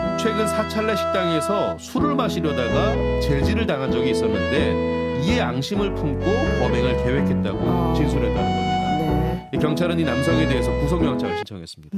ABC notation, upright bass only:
X:1
M:4/4
L:1/16
Q:1/4=126
K:Em
V:1 name="Upright bass" clef=bass
E,,12- E,,3 z | [K:E] E,,4- E,,3/2 z/2 B,,,4- B,,,3/2 z/2 E,,3/2 z2 z/2 | E,,4- E,,3/2 z/2 E,,4- E,,3/2 z/2 E,,3/2 z2 z/2 | F,,,4- F,,,3/2 z/2 C,,4- C,,3/2 z/2 F,,,3/2 z G,,,/2 A,,,/2 ^A,,,/2 |
B,,,4- B,,,3/2 z/2 F,,,4- F,,,3/2 z/2 B,,,3/2 z2 z/2 | E,,4- E,,3/2 z/2 B,,,4- B,,,3/2 z/2 E,,3/2 z2 z/2 |]